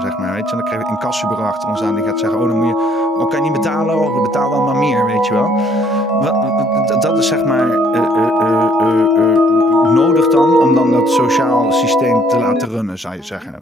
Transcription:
Already playing: B3
0.07 D#5
0.20 E5
0.33 D#5
0.46 D#6
0.59 D#5
0.71 G#5
0.84 A#5
0.98 G#5
1.11 D#5
1.23 D#6
1.36 D#5
1.49 G#5
1.62 D#5
1.75 E4
1.87 C#5
1.99 D#5
2.13 C#5
2.26 C#6
2.39 C#5
2.52 G#5
2.65 A#5
2.77 G#5
2.90 C#5
3.03 C#6
3.16 C#5
3.29 G#5
3.42 C#5
3.54 G#3
3.67 B4
3.80 C#5
3.92 B4
4.06 B5
4.18 B4
4.32 F#5
4.45 G#5
4.57 F#5
4.70 B4
4.83 B5
4.95 B4
5.09 F#5
5.21 B4
5.33 G#3
5.46 C#5
5.59 D#5
5.72 C#5
5.83 C#6
5.97 C#5
6.09 E5
6.22 F#5
6.35 E5
6.47 C#5
6.60 C#6
6.72 C#5
6.84 E5
6.96 C#5
7.09 E4
7.22 D#5
7.35 E5
7.48 D#5
7.59 D#6
7.72 D#5
7.85 G#5
7.98 A#5
8.11 G#5
8.24 D#5
8.36 D#6
8.49 D#5
8.62 G#5
8.73 D#5
8.86 E4
8.98 D#5
9.11 E5
9.23 D#5
9.36 D#6
9.48 D#5
9.60 G#5
9.73 A#5
9.85 E4
9.98 A#4
10.12 B4
10.24 A#4
10.37 A#5
10.49 A#4
10.61 C#4
10.74 B4
10.87 C#5
10.99 B4
11.12 B5
11.25 B4
11.37 E5
11.51 F#5
11.64 E5
11.77 B4
11.90 B5
12.03 B4
12.16 E5
12.29 B4
12.42 B3
12.56 G#4

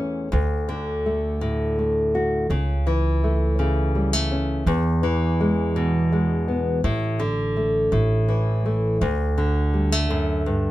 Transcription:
Already playing: E2 E3 A3 C#4
0.32 D2
0.69 D3
1.06 A3
1.41 A2
1.79 A3
2.15 F#4
2.50 C#2 C#3
2.87 E3
3.24 A3
3.59 C#3
3.95 G3
4.13 A3
4.32 C#4
4.66 E2
5.03 E3
5.40 G#3
5.76 B2
6.12 G#3
6.48 B3
6.84 A1 A2
7.20 D3
7.57 A3
7.92 A1 A2
8.29 E3
8.66 A3
9.01 D2
9.38 D3
9.74 G3
9.92 A3
10.10 F#2
10.46 G2

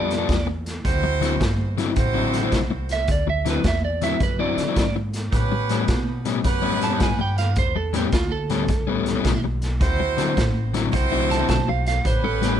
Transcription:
Already playing: F2 G3 B3 F4 A4 D5
0.11 snare, closed hi-hat
0.18 G3 B3 F4 A4
0.29 E2, kick, snare, closed hi-hat
0.47 muted overdriven electric guitar stroke
0.66 snare, closed hi-hat
0.84 D2 C4 E4 F#4 C5, kick, snare, closed hi-hat
1.03 muted overdriven electric guitar stroke
1.21 D3 F#3 C4 E4, snare, closed hi-hat
1.40 G1, muted overdriven electric guitar stroke, kick, snare, closed hi-hat
1.78 D3 F#3 C4 E4, snare, closed hi-hat
1.96 A1 C4 E4 F#4 C5, muted overdriven electric guitar stroke, kick, snare, closed hi-hat
2.14 D3 F#3 C4 E4
2.34 snare, closed hi-hat
2.43 D3 F#3 C4 E4
2.52 C2, kick, snare, closed hi-hat
2.70 muted overdriven electric guitar stroke
2.89 E5, snare, closed hi-hat
3.08 D2 D5, kick, snare, closed hi-hat
3.27 E5, muted overdriven electric guitar stroke
3.45 D3 F#3 C4 E4, snare, closed hi-hat
3.50 B4
3.64 E2 E5, muted overdriven electric guitar stroke, kick, snare, closed hi-hat
3.85 D5
4.02 D3 F#3 C4 E4 E5, snare, closed hi-hat
4.20 F#2 B4, muted overdriven electric guitar stroke, kick, snare, closed hi-hat
4.39 D3 F#3 C4 E4 D5
4.57 muted upright bass stroke, snare, closed hi-hat
4.68 D3 F#3 C4 E4
4.76 G#2, kick, snare, closed hi-hat
4.96 muted overdriven electric guitar stroke
5.14 snare, closed hi-hat
5.31 A2 B3 C#4 G4 B4, kick, snare, closed hi-hat
5.52 muted overdriven electric guitar stroke
5.69 A2 G3 B3 C#4, snare, closed hi-hat
5.88 B2, muted overdriven electric guitar stroke, kick, snare, closed hi-hat
6.25 A2 G3 B3 C#4, snare, closed hi-hat
6.44 F#2 B3 C#4 G4 B4, muted overdriven electric guitar stroke, kick, snare, closed hi-hat
6.62 A2 G3 B3 C#4
6.81 A5, snare, closed hi-hat
6.90 A2 G3 B3 C#4
7.00 G2 G#5, kick, snare, closed hi-hat
7.19 G5, muted overdriven electric guitar stroke
7.38 F5, snare, closed hi-hat
7.56 E2 C5, kick, snare, closed hi-hat
7.76 A4, muted overdriven electric guitar stroke
7.93 A2 G3 B3 C#4 G4, snare, closed hi-hat
8.12 D2 F4, muted overdriven electric guitar stroke, kick, snare, closed hi-hat
8.32 A4
8.50 A2 G3 B3 C#4, snare, closed hi-hat
8.68 C#2, muted overdriven electric guitar stroke, kick, snare, closed hi-hat
8.87 A2 G3 B3 C#4
9.06 snare, closed hi-hat
9.15 A2 G3 B3 C#4
9.25 B1, kick, snare, closed hi-hat
9.44 muted overdriven electric guitar stroke
9.62 snare, closed hi-hat
9.80 D2 C4 E4 F#4 C5, kick, snare, closed hi-hat
10.00 muted overdriven electric guitar stroke
10.17 D3 F#3 C4 E4, snare, closed hi-hat
10.37 A1, muted overdriven electric guitar stroke, kick, snare, closed hi-hat
10.74 D3 F#3 C4 E4, snare, closed hi-hat
10.92 C2 C4 E4 F#4 C5, muted overdriven electric guitar stroke, kick, snare, closed hi-hat
11.12 D3 F#3 C4 E4
11.31 A5, snare, closed hi-hat
11.39 D3 F#3 C4 E4
11.49 B1 A5, kick, snare, closed hi-hat
11.68 F5, muted overdriven electric guitar stroke
11.86 F5, snare, closed hi-hat
12.05 A1 B3 C#4 G4 B4 C5, kick, snare, closed hi-hat
12.24 A4, muted overdriven electric guitar stroke
12.42 A2 G3 B3 C#4 G4, snare, closed hi-hat

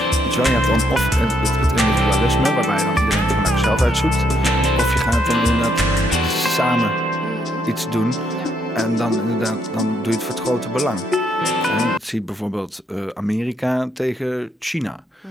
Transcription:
Already playing: E3 F#3 C4 D4 E4 A4 D5
0.00 D4 C5
0.12 kick, cabasa
0.31 cabasa
0.45 C2 C5, clap, closed hi-hat, cabasa
0.64 closed hi-hat
0.79 G3, cabasa
0.96 C2 B4, closed hi-hat, cabasa
1.12 C2 A4, kick, closed hi-hat, cabasa
1.30 closed hi-hat
1.46 cabasa
1.63 kick, high bongo, cabasa
1.77 E3 C4 D4 G4 A4, clap, closed hi-hat, cabasa
1.93 E3 C4, closed hi-hat
1.99 D4 A4
2.12 cabasa
2.30 closed hi-hat, cabasa
2.45 G4, closed hi-hat, cabasa
2.63 A4, closed hi-hat
2.79 cabasa
2.97 D5, kick, cabasa
3.12 A1 A4, clap, closed hi-hat, cabasa
3.30 closed hi-hat, high bongo
3.46 C2, cabasa
3.64 B4, closed hi-hat, cabasa
3.79 C2 A4, kick, closed hi-hat, cabasa
3.97 closed hi-hat, cabasa
4.12 cabasa
4.30 closed hi-hat, high bongo, cabasa
4.43 E3 C4 D4 A4, clap, closed hi-hat, cabasa
4.61 E3 C4 D4 C5, closed hi-hat, cabasa
4.79 B4, high bongo, cabasa
4.97 kick, closed hi-hat, cabasa
5.12 C5, kick, closed hi-hat, cabasa
5.26 E3 C4
5.30 D4 D5, closed hi-hat
5.45 kick, cabasa
5.64 closed hi-hat, cabasa
5.79 G1, clap, closed hi-hat, cabasa
5.97 closed hi-hat, cabasa
6.10 E2 E3 C4 D4 F#4, cabasa
6.30 closed hi-hat, cabasa
6.42 E3 F#3 A3 C4 D4 E4 A4 C5
6.46 D4 F#4, cabasa
6.79 cabasa
6.97 cabasa
7.12 C4, cabasa
7.46 cabasa
7.64 cabasa
7.79 cabasa
8.12 cabasa
8.30 cabasa
8.45 D4, cabasa
8.78 E4, cabasa
8.97 cabasa
9.11 F#4, cabasa
9.45 A3, cabasa
9.64 cabasa
9.78 C4, cabasa
10.12 D4, cabasa
10.30 cabasa
10.45 E4, cabasa
10.79 cabasa
10.97 cabasa
11.12 F#4 A4, cabasa
11.41 E3 C4
11.45 G3 D4 A4, cabasa
11.64 B4, cabasa
11.78 A3 C5, cabasa

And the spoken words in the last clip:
Weet je wel, je hebt dan of het, individualisme, waarbij je dan iedereen het gewoon lekker zelf uitzoekt, of je gaat dan inderdaad samen Mhm, iets doen Ja. en dan inderdaad, dan doe je het voor het grote belang. Hè, dat zie je bijvoorbeeld eh, Amerika tegen China.